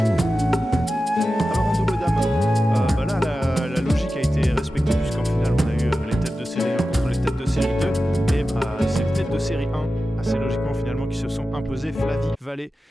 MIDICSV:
0, 0, Header, 1, 5, 480
1, 0, Start_track
1, 0, Key_signature, 3, "major"
1, 0, Tempo, 674157
1, 856, Time_signature, 4, 2, 24, 8
1, 8797, End_track
2, 0, Start_track
2, 0, Title_t, "Flute"
2, 0, Program_c, 0, 73
2, 0, Note_on_c, 0, 76, 91
2, 153, Note_on_c, 0, 78, 96
2, 164, Note_off_c, 0, 76, 0
2, 628, Note_on_c, 0, 80, 98
2, 639, Note_off_c, 0, 78, 0
2, 878, Note_on_c, 0, 81, 111
2, 889, Note_off_c, 0, 80, 0
2, 1350, Note_on_c, 0, 80, 97
2, 1361, Note_off_c, 0, 81, 0
2, 2303, Note_off_c, 0, 80, 0
2, 8797, End_track
3, 0, Start_track
3, 0, Title_t, "Nylon-string guitar"
3, 0, Program_c, 1, 24
3, 0, Note_on_c, 1, 57, 95
3, 0, Note_on_c, 1, 61, 85
3, 0, Note_on_c, 1, 64, 83
3, 0, Note_on_c, 1, 68, 86
3, 0, Note_on_c, 1, 71, 102
3, 816, Note_off_c, 1, 57, 0
3, 823, Note_off_c, 1, 61, 0
3, 827, Note_on_c, 1, 57, 73
3, 830, Note_off_c, 1, 64, 0
3, 837, Note_off_c, 1, 68, 0
3, 844, Note_on_c, 1, 61, 65
3, 845, Note_off_c, 1, 71, 0
3, 854, Note_on_c, 1, 64, 64
3, 867, Note_on_c, 1, 56, 66
3, 881, Note_on_c, 1, 71, 82
3, 1537, Note_off_c, 1, 57, 0
3, 1545, Note_off_c, 1, 56, 0
3, 1545, Note_off_c, 1, 61, 0
3, 1548, Note_on_c, 1, 57, 96
3, 1550, Note_off_c, 1, 64, 0
3, 1560, Note_on_c, 1, 61, 92
3, 1564, Note_off_c, 1, 71, 0
3, 1574, Note_on_c, 1, 64, 88
3, 1587, Note_on_c, 1, 68, 84
3, 1600, Note_on_c, 1, 71, 104
3, 2738, Note_off_c, 1, 57, 0
3, 2744, Note_off_c, 1, 61, 0
3, 2746, Note_on_c, 1, 57, 74
3, 2750, Note_off_c, 1, 64, 0
3, 2757, Note_off_c, 1, 68, 0
3, 2764, Note_off_c, 1, 71, 0
3, 2764, Note_on_c, 1, 62, 69
3, 2776, Note_on_c, 1, 64, 68
3, 2791, Note_on_c, 1, 66, 65
3, 2803, Note_on_c, 1, 73, 76
3, 3456, Note_off_c, 1, 57, 0
3, 3464, Note_on_c, 1, 57, 94
3, 3466, Note_off_c, 1, 62, 0
3, 3471, Note_off_c, 1, 64, 0
3, 3479, Note_off_c, 1, 66, 0
3, 3479, Note_on_c, 1, 62, 85
3, 3485, Note_off_c, 1, 73, 0
3, 3493, Note_on_c, 1, 64, 84
3, 3508, Note_on_c, 1, 66, 86
3, 3518, Note_on_c, 1, 71, 102
3, 4656, Note_off_c, 1, 57, 0
3, 4663, Note_off_c, 1, 62, 0
3, 4667, Note_on_c, 1, 57, 70
3, 4670, Note_off_c, 1, 64, 0
3, 4677, Note_off_c, 1, 66, 0
3, 4683, Note_off_c, 1, 71, 0
3, 4684, Note_on_c, 1, 61, 67
3, 4696, Note_on_c, 1, 64, 65
3, 4709, Note_on_c, 1, 66, 67
3, 4721, Note_on_c, 1, 71, 76
3, 5374, Note_off_c, 1, 57, 0
3, 5383, Note_on_c, 1, 57, 98
3, 5385, Note_off_c, 1, 61, 0
3, 5392, Note_off_c, 1, 64, 0
3, 5394, Note_on_c, 1, 61, 83
3, 5398, Note_off_c, 1, 66, 0
3, 5404, Note_off_c, 1, 71, 0
3, 5410, Note_on_c, 1, 64, 92
3, 5426, Note_on_c, 1, 66, 88
3, 5438, Note_on_c, 1, 69, 111
3, 6230, Note_off_c, 1, 57, 0
3, 6236, Note_off_c, 1, 61, 0
3, 6243, Note_off_c, 1, 64, 0
3, 6251, Note_off_c, 1, 66, 0
3, 6255, Note_on_c, 1, 57, 82
3, 6258, Note_off_c, 1, 69, 0
3, 6262, Note_on_c, 1, 61, 74
3, 6269, Note_on_c, 1, 64, 74
3, 6277, Note_on_c, 1, 66, 70
3, 6284, Note_on_c, 1, 71, 81
3, 6342, Note_off_c, 1, 57, 0
3, 6346, Note_off_c, 1, 61, 0
3, 6349, Note_off_c, 1, 64, 0
3, 6353, Note_off_c, 1, 66, 0
3, 6357, Note_off_c, 1, 71, 0
3, 6358, Note_on_c, 1, 57, 78
3, 6365, Note_on_c, 1, 61, 71
3, 6372, Note_on_c, 1, 64, 71
3, 6377, Note_on_c, 1, 66, 74
3, 6385, Note_on_c, 1, 71, 84
3, 6574, Note_off_c, 1, 57, 0
3, 6582, Note_on_c, 1, 57, 60
3, 6586, Note_off_c, 1, 61, 0
3, 6590, Note_off_c, 1, 64, 0
3, 6592, Note_off_c, 1, 66, 0
3, 6594, Note_on_c, 1, 61, 56
3, 6596, Note_off_c, 1, 71, 0
3, 6609, Note_on_c, 1, 64, 55
3, 6623, Note_on_c, 1, 68, 55
3, 6637, Note_on_c, 1, 71, 68
3, 7295, Note_off_c, 1, 57, 0
3, 7301, Note_off_c, 1, 61, 0
3, 7304, Note_on_c, 1, 57, 87
3, 7308, Note_off_c, 1, 64, 0
3, 7315, Note_off_c, 1, 68, 0
3, 7317, Note_on_c, 1, 61, 74
3, 7322, Note_off_c, 1, 71, 0
3, 7333, Note_on_c, 1, 64, 74
3, 7344, Note_on_c, 1, 68, 81
3, 7359, Note_on_c, 1, 71, 91
3, 8496, Note_off_c, 1, 57, 0
3, 8502, Note_off_c, 1, 61, 0
3, 8507, Note_on_c, 1, 57, 62
3, 8510, Note_off_c, 1, 64, 0
3, 8516, Note_off_c, 1, 68, 0
3, 8522, Note_on_c, 1, 61, 59
3, 8523, Note_off_c, 1, 71, 0
3, 8536, Note_on_c, 1, 64, 59
3, 8552, Note_on_c, 1, 68, 55
3, 8563, Note_on_c, 1, 71, 70
3, 8797, Note_off_c, 1, 57, 0
3, 8797, Note_off_c, 1, 61, 0
3, 8797, Note_off_c, 1, 64, 0
3, 8797, Note_off_c, 1, 68, 0
3, 8797, Note_off_c, 1, 71, 0
3, 8797, End_track
4, 0, Start_track
4, 0, Title_t, "Fretless electric bass"
4, 0, Program_c, 2, 35
4, 0, Note_on_c, 2, 45, 72
4, 131, Note_off_c, 2, 45, 0
4, 131, Note_on_c, 2, 33, 74
4, 430, Note_off_c, 2, 33, 0
4, 512, Note_on_c, 2, 28, 78
4, 577, Note_off_c, 2, 28, 0
4, 1097, Note_on_c, 2, 33, 91
4, 1392, Note_off_c, 2, 33, 0
4, 1472, Note_on_c, 2, 33, 97
4, 1713, Note_off_c, 2, 33, 0
4, 1713, Note_on_c, 2, 45, 76
4, 2056, Note_off_c, 2, 45, 0
4, 2056, Note_on_c, 2, 33, 83
4, 2352, Note_off_c, 2, 33, 0
4, 2434, Note_on_c, 2, 28, 83
4, 2498, Note_off_c, 2, 28, 0
4, 3013, Note_on_c, 2, 38, 98
4, 3311, Note_off_c, 2, 38, 0
4, 3394, Note_on_c, 2, 38, 99
4, 3634, Note_off_c, 2, 38, 0
4, 3634, Note_on_c, 2, 33, 81
4, 3975, Note_off_c, 2, 33, 0
4, 3975, Note_on_c, 2, 38, 80
4, 4272, Note_off_c, 2, 38, 0
4, 4353, Note_on_c, 2, 33, 85
4, 4418, Note_off_c, 2, 33, 0
4, 4934, Note_on_c, 2, 35, 96
4, 5231, Note_off_c, 2, 35, 0
4, 5314, Note_on_c, 2, 35, 93
4, 5553, Note_off_c, 2, 35, 0
4, 5553, Note_on_c, 2, 30, 76
4, 5896, Note_off_c, 2, 30, 0
4, 5896, Note_on_c, 2, 35, 77
4, 6192, Note_off_c, 2, 35, 0
4, 6271, Note_on_c, 2, 30, 91
4, 6554, Note_off_c, 2, 30, 0
4, 6616, Note_on_c, 2, 33, 81
4, 8515, Note_off_c, 2, 33, 0
4, 8533, Note_on_c, 2, 33, 77
4, 8797, Note_off_c, 2, 33, 0
4, 8797, End_track
5, 0, Start_track
5, 0, Title_t, "Drums"
5, 37, Note_on_c, 9, 82, 21
5, 109, Note_off_c, 9, 82, 0
5, 129, Note_on_c, 9, 64, 77
5, 133, Note_off_c, 9, 64, 0
5, 133, Note_on_c, 9, 64, 70
5, 137, Note_on_c, 9, 82, 74
5, 204, Note_off_c, 9, 64, 0
5, 208, Note_off_c, 9, 82, 0
5, 278, Note_on_c, 9, 82, 31
5, 349, Note_off_c, 9, 82, 0
5, 378, Note_on_c, 9, 37, 92
5, 381, Note_on_c, 9, 82, 42
5, 449, Note_off_c, 9, 37, 0
5, 453, Note_off_c, 9, 82, 0
5, 516, Note_on_c, 9, 64, 54
5, 520, Note_on_c, 9, 82, 20
5, 521, Note_on_c, 9, 63, 90
5, 587, Note_off_c, 9, 64, 0
5, 591, Note_off_c, 9, 82, 0
5, 592, Note_off_c, 9, 63, 0
5, 623, Note_on_c, 9, 82, 78
5, 694, Note_off_c, 9, 82, 0
5, 759, Note_on_c, 9, 82, 33
5, 830, Note_off_c, 9, 82, 0
5, 861, Note_on_c, 9, 82, 40
5, 932, Note_off_c, 9, 82, 0
5, 995, Note_on_c, 9, 64, 69
5, 999, Note_on_c, 9, 82, 21
5, 1066, Note_off_c, 9, 64, 0
5, 1070, Note_off_c, 9, 82, 0
5, 1094, Note_on_c, 9, 36, 54
5, 1097, Note_on_c, 9, 82, 66
5, 1166, Note_off_c, 9, 36, 0
5, 1169, Note_off_c, 9, 82, 0
5, 1240, Note_on_c, 9, 82, 31
5, 1311, Note_off_c, 9, 82, 0
5, 1339, Note_on_c, 9, 37, 94
5, 1343, Note_on_c, 9, 82, 39
5, 1410, Note_off_c, 9, 37, 0
5, 1414, Note_off_c, 9, 82, 0
5, 1473, Note_on_c, 9, 63, 67
5, 1479, Note_on_c, 9, 82, 21
5, 1544, Note_off_c, 9, 63, 0
5, 1550, Note_off_c, 9, 82, 0
5, 1581, Note_on_c, 9, 82, 70
5, 1652, Note_off_c, 9, 82, 0
5, 1719, Note_on_c, 9, 82, 30
5, 1725, Note_on_c, 9, 63, 49
5, 1790, Note_off_c, 9, 82, 0
5, 1796, Note_off_c, 9, 63, 0
5, 1820, Note_on_c, 9, 82, 38
5, 1891, Note_off_c, 9, 82, 0
5, 1961, Note_on_c, 9, 82, 22
5, 2032, Note_off_c, 9, 82, 0
5, 2056, Note_on_c, 9, 36, 97
5, 2058, Note_on_c, 9, 82, 71
5, 2060, Note_on_c, 9, 64, 73
5, 2127, Note_off_c, 9, 36, 0
5, 2129, Note_off_c, 9, 82, 0
5, 2131, Note_off_c, 9, 64, 0
5, 2199, Note_on_c, 9, 82, 31
5, 2270, Note_off_c, 9, 82, 0
5, 2294, Note_on_c, 9, 37, 93
5, 2297, Note_on_c, 9, 82, 41
5, 2365, Note_off_c, 9, 37, 0
5, 2369, Note_off_c, 9, 82, 0
5, 2434, Note_on_c, 9, 37, 29
5, 2438, Note_on_c, 9, 82, 22
5, 2505, Note_off_c, 9, 37, 0
5, 2509, Note_off_c, 9, 82, 0
5, 2537, Note_on_c, 9, 64, 59
5, 2541, Note_on_c, 9, 82, 73
5, 2608, Note_off_c, 9, 64, 0
5, 2612, Note_off_c, 9, 82, 0
5, 2677, Note_on_c, 9, 82, 31
5, 2682, Note_on_c, 9, 63, 93
5, 2748, Note_off_c, 9, 82, 0
5, 2753, Note_off_c, 9, 63, 0
5, 2776, Note_on_c, 9, 82, 36
5, 2777, Note_on_c, 9, 36, 103
5, 2848, Note_off_c, 9, 36, 0
5, 2848, Note_off_c, 9, 82, 0
5, 2915, Note_on_c, 9, 82, 20
5, 2986, Note_off_c, 9, 82, 0
5, 3015, Note_on_c, 9, 82, 71
5, 3086, Note_off_c, 9, 82, 0
5, 3154, Note_on_c, 9, 36, 97
5, 3158, Note_on_c, 9, 82, 32
5, 3226, Note_off_c, 9, 36, 0
5, 3229, Note_off_c, 9, 82, 0
5, 3257, Note_on_c, 9, 37, 92
5, 3261, Note_on_c, 9, 82, 40
5, 3328, Note_off_c, 9, 37, 0
5, 3332, Note_off_c, 9, 82, 0
5, 3398, Note_on_c, 9, 82, 21
5, 3401, Note_on_c, 9, 63, 58
5, 3469, Note_off_c, 9, 82, 0
5, 3472, Note_off_c, 9, 63, 0
5, 3496, Note_on_c, 9, 36, 101
5, 3497, Note_on_c, 9, 82, 72
5, 3567, Note_off_c, 9, 36, 0
5, 3569, Note_off_c, 9, 82, 0
5, 3640, Note_on_c, 9, 82, 31
5, 3711, Note_off_c, 9, 82, 0
5, 3739, Note_on_c, 9, 82, 40
5, 3810, Note_off_c, 9, 82, 0
5, 3879, Note_on_c, 9, 82, 21
5, 3950, Note_off_c, 9, 82, 0
5, 3976, Note_on_c, 9, 64, 76
5, 3980, Note_on_c, 9, 82, 70
5, 3982, Note_off_c, 9, 64, 0
5, 3982, Note_on_c, 9, 64, 78
5, 4051, Note_off_c, 9, 82, 0
5, 4053, Note_off_c, 9, 64, 0
5, 4122, Note_on_c, 9, 82, 29
5, 4193, Note_off_c, 9, 82, 0
5, 4218, Note_on_c, 9, 37, 100
5, 4222, Note_on_c, 9, 82, 41
5, 4290, Note_off_c, 9, 37, 0
5, 4294, Note_off_c, 9, 82, 0
5, 4352, Note_on_c, 9, 64, 59
5, 4356, Note_on_c, 9, 82, 20
5, 4362, Note_on_c, 9, 63, 97
5, 4424, Note_off_c, 9, 64, 0
5, 4428, Note_off_c, 9, 82, 0
5, 4433, Note_off_c, 9, 63, 0
5, 4456, Note_on_c, 9, 82, 71
5, 4527, Note_off_c, 9, 82, 0
5, 4595, Note_on_c, 9, 82, 33
5, 4666, Note_off_c, 9, 82, 0
5, 4700, Note_on_c, 9, 82, 37
5, 4771, Note_off_c, 9, 82, 0
5, 4833, Note_on_c, 9, 64, 83
5, 4837, Note_on_c, 9, 82, 22
5, 4904, Note_off_c, 9, 64, 0
5, 4908, Note_off_c, 9, 82, 0
5, 4935, Note_on_c, 9, 36, 56
5, 4941, Note_on_c, 9, 82, 74
5, 4942, Note_on_c, 9, 64, 78
5, 5006, Note_off_c, 9, 36, 0
5, 5012, Note_off_c, 9, 82, 0
5, 5013, Note_off_c, 9, 64, 0
5, 5080, Note_on_c, 9, 82, 30
5, 5151, Note_off_c, 9, 82, 0
5, 5179, Note_on_c, 9, 37, 97
5, 5182, Note_on_c, 9, 82, 42
5, 5250, Note_off_c, 9, 37, 0
5, 5254, Note_off_c, 9, 82, 0
5, 5315, Note_on_c, 9, 63, 63
5, 5325, Note_on_c, 9, 82, 21
5, 5386, Note_off_c, 9, 63, 0
5, 5396, Note_off_c, 9, 82, 0
5, 5423, Note_on_c, 9, 82, 73
5, 5494, Note_off_c, 9, 82, 0
5, 5559, Note_on_c, 9, 63, 59
5, 5561, Note_on_c, 9, 82, 32
5, 5565, Note_on_c, 9, 64, 82
5, 5630, Note_off_c, 9, 63, 0
5, 5632, Note_off_c, 9, 82, 0
5, 5636, Note_off_c, 9, 64, 0
5, 5659, Note_on_c, 9, 82, 39
5, 5730, Note_off_c, 9, 82, 0
5, 5791, Note_on_c, 9, 63, 55
5, 5799, Note_on_c, 9, 82, 21
5, 5862, Note_off_c, 9, 63, 0
5, 5870, Note_off_c, 9, 82, 0
5, 5895, Note_on_c, 9, 36, 97
5, 5899, Note_on_c, 9, 82, 73
5, 5901, Note_on_c, 9, 64, 78
5, 5966, Note_off_c, 9, 36, 0
5, 5970, Note_off_c, 9, 82, 0
5, 5972, Note_off_c, 9, 64, 0
5, 6040, Note_on_c, 9, 82, 32
5, 6111, Note_off_c, 9, 82, 0
5, 6135, Note_on_c, 9, 37, 100
5, 6139, Note_on_c, 9, 82, 40
5, 6207, Note_off_c, 9, 37, 0
5, 6210, Note_off_c, 9, 82, 0
5, 6274, Note_on_c, 9, 37, 28
5, 6278, Note_on_c, 9, 82, 21
5, 6345, Note_off_c, 9, 37, 0
5, 6349, Note_off_c, 9, 82, 0
5, 6376, Note_on_c, 9, 64, 66
5, 6380, Note_on_c, 9, 82, 71
5, 6447, Note_off_c, 9, 64, 0
5, 6451, Note_off_c, 9, 82, 0
5, 6514, Note_on_c, 9, 63, 75
5, 6517, Note_on_c, 9, 82, 33
5, 6586, Note_off_c, 9, 63, 0
5, 6588, Note_off_c, 9, 82, 0
5, 6616, Note_on_c, 9, 49, 69
5, 6620, Note_on_c, 9, 82, 34
5, 6687, Note_off_c, 9, 49, 0
5, 6691, Note_off_c, 9, 82, 0
5, 6762, Note_on_c, 9, 82, 18
5, 6833, Note_off_c, 9, 82, 0
5, 6861, Note_on_c, 9, 82, 67
5, 6932, Note_off_c, 9, 82, 0
5, 7000, Note_on_c, 9, 82, 26
5, 7071, Note_off_c, 9, 82, 0
5, 7097, Note_on_c, 9, 82, 38
5, 7169, Note_off_c, 9, 82, 0
5, 7235, Note_on_c, 9, 82, 18
5, 7306, Note_off_c, 9, 82, 0
5, 7339, Note_on_c, 9, 82, 66
5, 7410, Note_off_c, 9, 82, 0
5, 7473, Note_on_c, 9, 82, 29
5, 7544, Note_off_c, 9, 82, 0
5, 7574, Note_on_c, 9, 82, 38
5, 7645, Note_off_c, 9, 82, 0
5, 7714, Note_on_c, 9, 82, 19
5, 7786, Note_off_c, 9, 82, 0
5, 7814, Note_on_c, 9, 82, 61
5, 7885, Note_off_c, 9, 82, 0
5, 7956, Note_on_c, 9, 82, 28
5, 8027, Note_off_c, 9, 82, 0
5, 8057, Note_on_c, 9, 82, 38
5, 8128, Note_off_c, 9, 82, 0
5, 8195, Note_on_c, 9, 82, 18
5, 8266, Note_off_c, 9, 82, 0
5, 8295, Note_on_c, 9, 82, 68
5, 8366, Note_off_c, 9, 82, 0
5, 8433, Note_on_c, 9, 82, 29
5, 8504, Note_off_c, 9, 82, 0
5, 8536, Note_on_c, 9, 82, 37
5, 8607, Note_off_c, 9, 82, 0
5, 8673, Note_on_c, 9, 82, 20
5, 8744, Note_off_c, 9, 82, 0
5, 8775, Note_on_c, 9, 82, 65
5, 8797, Note_off_c, 9, 82, 0
5, 8797, End_track
0, 0, End_of_file